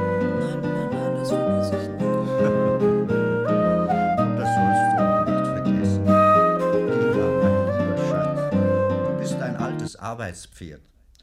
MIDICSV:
0, 0, Header, 1, 3, 480
1, 0, Start_track
1, 0, Tempo, 542005
1, 809, Time_signature, 4, 2, 24, 8
1, 8752, End_track
2, 0, Start_track
2, 0, Title_t, "Shakuhachi"
2, 0, Program_c, 0, 77
2, 0, Note_on_c, 0, 71, 96
2, 529, Note_off_c, 0, 71, 0
2, 547, Note_on_c, 0, 71, 81
2, 805, Note_on_c, 0, 72, 88
2, 818, Note_off_c, 0, 71, 0
2, 1150, Note_on_c, 0, 75, 92
2, 1164, Note_off_c, 0, 72, 0
2, 1512, Note_off_c, 0, 75, 0
2, 1518, Note_on_c, 0, 74, 82
2, 1573, Note_off_c, 0, 74, 0
2, 1762, Note_on_c, 0, 72, 85
2, 1983, Note_off_c, 0, 72, 0
2, 1988, Note_on_c, 0, 72, 93
2, 2445, Note_off_c, 0, 72, 0
2, 2478, Note_on_c, 0, 68, 96
2, 2707, Note_off_c, 0, 68, 0
2, 2721, Note_on_c, 0, 70, 97
2, 3059, Note_on_c, 0, 75, 97
2, 3073, Note_off_c, 0, 70, 0
2, 3432, Note_off_c, 0, 75, 0
2, 3437, Note_on_c, 0, 78, 91
2, 3467, Note_on_c, 0, 77, 98
2, 3476, Note_off_c, 0, 78, 0
2, 3666, Note_off_c, 0, 77, 0
2, 3694, Note_on_c, 0, 75, 90
2, 3748, Note_off_c, 0, 75, 0
2, 3918, Note_on_c, 0, 79, 99
2, 4409, Note_on_c, 0, 75, 94
2, 4422, Note_off_c, 0, 79, 0
2, 4650, Note_off_c, 0, 75, 0
2, 4658, Note_on_c, 0, 76, 76
2, 4695, Note_on_c, 0, 75, 83
2, 4704, Note_off_c, 0, 76, 0
2, 4989, Note_off_c, 0, 75, 0
2, 5365, Note_on_c, 0, 75, 118
2, 5814, Note_off_c, 0, 75, 0
2, 5838, Note_on_c, 0, 72, 86
2, 6085, Note_on_c, 0, 70, 98
2, 6099, Note_off_c, 0, 72, 0
2, 6320, Note_on_c, 0, 72, 96
2, 6333, Note_off_c, 0, 70, 0
2, 6807, Note_on_c, 0, 74, 98
2, 6821, Note_off_c, 0, 72, 0
2, 7049, Note_off_c, 0, 74, 0
2, 7053, Note_on_c, 0, 72, 79
2, 7181, Note_on_c, 0, 75, 94
2, 7194, Note_off_c, 0, 72, 0
2, 7395, Note_off_c, 0, 75, 0
2, 7400, Note_on_c, 0, 74, 87
2, 7517, Note_off_c, 0, 74, 0
2, 7544, Note_on_c, 0, 72, 92
2, 8222, Note_off_c, 0, 72, 0
2, 8752, End_track
3, 0, Start_track
3, 0, Title_t, "Nylon-string guitar"
3, 0, Program_c, 1, 24
3, 0, Note_on_c, 1, 43, 66
3, 0, Note_on_c, 1, 53, 54
3, 0, Note_on_c, 1, 59, 51
3, 0, Note_on_c, 1, 62, 62
3, 172, Note_off_c, 1, 53, 0
3, 174, Note_off_c, 1, 59, 0
3, 174, Note_off_c, 1, 62, 0
3, 181, Note_on_c, 1, 53, 63
3, 185, Note_on_c, 1, 59, 60
3, 189, Note_on_c, 1, 62, 67
3, 305, Note_off_c, 1, 43, 0
3, 323, Note_on_c, 1, 50, 60
3, 517, Note_off_c, 1, 53, 0
3, 519, Note_off_c, 1, 59, 0
3, 519, Note_off_c, 1, 62, 0
3, 558, Note_on_c, 1, 53, 55
3, 564, Note_on_c, 1, 59, 50
3, 568, Note_on_c, 1, 62, 64
3, 705, Note_off_c, 1, 53, 0
3, 708, Note_off_c, 1, 59, 0
3, 709, Note_off_c, 1, 62, 0
3, 782, Note_off_c, 1, 50, 0
3, 808, Note_on_c, 1, 48, 60
3, 812, Note_on_c, 1, 58, 58
3, 814, Note_on_c, 1, 63, 50
3, 817, Note_on_c, 1, 67, 55
3, 1034, Note_off_c, 1, 58, 0
3, 1036, Note_off_c, 1, 63, 0
3, 1038, Note_off_c, 1, 67, 0
3, 1152, Note_on_c, 1, 58, 61
3, 1159, Note_on_c, 1, 63, 66
3, 1164, Note_on_c, 1, 67, 73
3, 1265, Note_off_c, 1, 48, 0
3, 1297, Note_on_c, 1, 43, 63
3, 1482, Note_off_c, 1, 58, 0
3, 1486, Note_off_c, 1, 63, 0
3, 1488, Note_off_c, 1, 67, 0
3, 1520, Note_on_c, 1, 58, 53
3, 1525, Note_on_c, 1, 63, 50
3, 1526, Note_on_c, 1, 67, 63
3, 1726, Note_off_c, 1, 58, 0
3, 1728, Note_off_c, 1, 63, 0
3, 1729, Note_off_c, 1, 67, 0
3, 1749, Note_off_c, 1, 43, 0
3, 1765, Note_on_c, 1, 48, 71
3, 1768, Note_on_c, 1, 53, 55
3, 1770, Note_on_c, 1, 56, 54
3, 1774, Note_on_c, 1, 63, 54
3, 1993, Note_off_c, 1, 53, 0
3, 1994, Note_off_c, 1, 56, 0
3, 1997, Note_off_c, 1, 63, 0
3, 2108, Note_on_c, 1, 53, 58
3, 2117, Note_on_c, 1, 56, 62
3, 2117, Note_on_c, 1, 63, 64
3, 2224, Note_off_c, 1, 48, 0
3, 2252, Note_on_c, 1, 48, 58
3, 2441, Note_off_c, 1, 53, 0
3, 2444, Note_off_c, 1, 63, 0
3, 2445, Note_off_c, 1, 56, 0
3, 2476, Note_on_c, 1, 53, 55
3, 2481, Note_on_c, 1, 56, 55
3, 2490, Note_on_c, 1, 63, 56
3, 2684, Note_off_c, 1, 53, 0
3, 2687, Note_off_c, 1, 56, 0
3, 2691, Note_off_c, 1, 63, 0
3, 2707, Note_off_c, 1, 48, 0
3, 2732, Note_on_c, 1, 46, 61
3, 2737, Note_on_c, 1, 53, 53
3, 2742, Note_on_c, 1, 56, 49
3, 2742, Note_on_c, 1, 63, 57
3, 2957, Note_off_c, 1, 53, 0
3, 2958, Note_off_c, 1, 56, 0
3, 2961, Note_off_c, 1, 63, 0
3, 3082, Note_on_c, 1, 53, 68
3, 3086, Note_on_c, 1, 56, 66
3, 3088, Note_on_c, 1, 63, 76
3, 3188, Note_off_c, 1, 46, 0
3, 3230, Note_on_c, 1, 41, 71
3, 3408, Note_off_c, 1, 53, 0
3, 3408, Note_off_c, 1, 56, 0
3, 3411, Note_off_c, 1, 63, 0
3, 3453, Note_on_c, 1, 53, 53
3, 3453, Note_on_c, 1, 56, 54
3, 3458, Note_on_c, 1, 63, 57
3, 3592, Note_off_c, 1, 56, 0
3, 3593, Note_off_c, 1, 53, 0
3, 3595, Note_off_c, 1, 63, 0
3, 3676, Note_off_c, 1, 41, 0
3, 3696, Note_on_c, 1, 46, 64
3, 3697, Note_on_c, 1, 55, 54
3, 3700, Note_on_c, 1, 62, 52
3, 3708, Note_on_c, 1, 63, 68
3, 3918, Note_off_c, 1, 55, 0
3, 3920, Note_off_c, 1, 62, 0
3, 3924, Note_off_c, 1, 63, 0
3, 4036, Note_on_c, 1, 55, 59
3, 4043, Note_on_c, 1, 62, 66
3, 4046, Note_on_c, 1, 63, 67
3, 4150, Note_off_c, 1, 46, 0
3, 4174, Note_on_c, 1, 46, 66
3, 4365, Note_off_c, 1, 55, 0
3, 4367, Note_off_c, 1, 62, 0
3, 4370, Note_off_c, 1, 63, 0
3, 4413, Note_on_c, 1, 55, 57
3, 4417, Note_on_c, 1, 62, 51
3, 4420, Note_on_c, 1, 63, 70
3, 4613, Note_off_c, 1, 55, 0
3, 4615, Note_off_c, 1, 62, 0
3, 4616, Note_off_c, 1, 63, 0
3, 4628, Note_off_c, 1, 46, 0
3, 4662, Note_on_c, 1, 48, 63
3, 4666, Note_on_c, 1, 55, 51
3, 4669, Note_on_c, 1, 58, 51
3, 4673, Note_on_c, 1, 63, 55
3, 4882, Note_off_c, 1, 55, 0
3, 4885, Note_off_c, 1, 58, 0
3, 4887, Note_off_c, 1, 63, 0
3, 5002, Note_on_c, 1, 55, 65
3, 5006, Note_on_c, 1, 58, 75
3, 5015, Note_on_c, 1, 63, 78
3, 5113, Note_off_c, 1, 48, 0
3, 5150, Note_on_c, 1, 43, 77
3, 5328, Note_off_c, 1, 55, 0
3, 5331, Note_off_c, 1, 58, 0
3, 5332, Note_off_c, 1, 63, 0
3, 5379, Note_on_c, 1, 55, 66
3, 5381, Note_on_c, 1, 58, 50
3, 5389, Note_on_c, 1, 63, 66
3, 5516, Note_off_c, 1, 55, 0
3, 5518, Note_off_c, 1, 58, 0
3, 5519, Note_off_c, 1, 63, 0
3, 5596, Note_off_c, 1, 43, 0
3, 5615, Note_on_c, 1, 53, 67
3, 5616, Note_on_c, 1, 60, 57
3, 5622, Note_on_c, 1, 63, 56
3, 5623, Note_on_c, 1, 68, 58
3, 5934, Note_off_c, 1, 60, 0
3, 5936, Note_off_c, 1, 63, 0
3, 5939, Note_off_c, 1, 68, 0
3, 5953, Note_on_c, 1, 60, 62
3, 5959, Note_on_c, 1, 63, 69
3, 5962, Note_on_c, 1, 68, 68
3, 6070, Note_off_c, 1, 53, 0
3, 6092, Note_on_c, 1, 48, 72
3, 6284, Note_off_c, 1, 60, 0
3, 6287, Note_off_c, 1, 63, 0
3, 6287, Note_off_c, 1, 68, 0
3, 6323, Note_on_c, 1, 60, 59
3, 6327, Note_on_c, 1, 63, 54
3, 6332, Note_on_c, 1, 68, 59
3, 6528, Note_off_c, 1, 60, 0
3, 6531, Note_off_c, 1, 63, 0
3, 6531, Note_off_c, 1, 68, 0
3, 6547, Note_off_c, 1, 48, 0
3, 6567, Note_on_c, 1, 43, 66
3, 6570, Note_on_c, 1, 53, 56
3, 6572, Note_on_c, 1, 60, 50
3, 6576, Note_on_c, 1, 62, 51
3, 6795, Note_off_c, 1, 53, 0
3, 6797, Note_off_c, 1, 60, 0
3, 6797, Note_off_c, 1, 62, 0
3, 6900, Note_on_c, 1, 53, 67
3, 6905, Note_on_c, 1, 60, 64
3, 6906, Note_on_c, 1, 62, 76
3, 7025, Note_off_c, 1, 43, 0
3, 7053, Note_on_c, 1, 50, 71
3, 7237, Note_off_c, 1, 53, 0
3, 7239, Note_off_c, 1, 62, 0
3, 7240, Note_off_c, 1, 60, 0
3, 7283, Note_on_c, 1, 53, 50
3, 7288, Note_on_c, 1, 60, 55
3, 7290, Note_on_c, 1, 62, 56
3, 7428, Note_off_c, 1, 53, 0
3, 7430, Note_off_c, 1, 60, 0
3, 7432, Note_off_c, 1, 62, 0
3, 7508, Note_off_c, 1, 50, 0
3, 7539, Note_on_c, 1, 43, 66
3, 7541, Note_on_c, 1, 53, 61
3, 7545, Note_on_c, 1, 60, 54
3, 7548, Note_on_c, 1, 62, 60
3, 7760, Note_off_c, 1, 53, 0
3, 7763, Note_off_c, 1, 60, 0
3, 7763, Note_off_c, 1, 62, 0
3, 7877, Note_on_c, 1, 53, 56
3, 7880, Note_on_c, 1, 60, 62
3, 7887, Note_on_c, 1, 62, 55
3, 7991, Note_off_c, 1, 43, 0
3, 8007, Note_on_c, 1, 50, 59
3, 8206, Note_off_c, 1, 53, 0
3, 8206, Note_off_c, 1, 60, 0
3, 8210, Note_off_c, 1, 62, 0
3, 8238, Note_on_c, 1, 53, 49
3, 8240, Note_on_c, 1, 60, 52
3, 8244, Note_on_c, 1, 62, 59
3, 8446, Note_off_c, 1, 53, 0
3, 8446, Note_off_c, 1, 60, 0
3, 8449, Note_off_c, 1, 62, 0
3, 8465, Note_off_c, 1, 50, 0
3, 8492, Note_on_c, 1, 51, 63
3, 8496, Note_on_c, 1, 58, 55
3, 8499, Note_on_c, 1, 63, 49
3, 8501, Note_on_c, 1, 65, 54
3, 8718, Note_off_c, 1, 58, 0
3, 8719, Note_off_c, 1, 63, 0
3, 8721, Note_off_c, 1, 65, 0
3, 8752, Note_off_c, 1, 51, 0
3, 8752, End_track
0, 0, End_of_file